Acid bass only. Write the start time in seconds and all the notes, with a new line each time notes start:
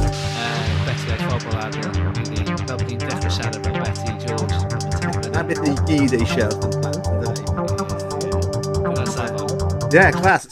0.02 A#2
0.23 G2
0.45 D3
0.55 G3
0.66 F2
0.76 G2
0.87 A#2
1.08 F2
1.19 F3
1.30 G2
1.51 G2
1.72 D3
1.83 G3
1.94 F2
2.04 G2
2.15 A#2
2.36 F2
2.46 F3
2.57 G2
2.79 G2
3.00 D3
3.10 G3
3.21 F2
3.31 G2
3.42 A#2
3.64 F2
3.74 F3
3.85 G2
4.06 G2
4.28 D3
4.38 G3
4.49 F2
4.59 G2
4.70 A#2
4.91 F2
5.02 F3
5.13 G2
5.34 G2
5.55 D3
5.65 G3
5.76 F2
5.87 G2
5.98 A#2
6.19 F2
6.29 F3
6.40 G2
6.62 G2
6.83 D3
6.93 G3
7.04 F2
7.14 G2
7.25 A#2
7.47 F2
7.57 F3
7.68 G2
7.78 G3
7.89 G2
8.11 D3
8.21 G3
8.32 F2
8.42 G2
8.53 A#2
8.74 F2
8.85 F3
8.96 G2
9.06 G3
9.17 G2
9.38 D3
9.48 G3
9.60 F2
9.70 G2
9.81 A#2
10.02 F2
10.12 F3
10.23 G2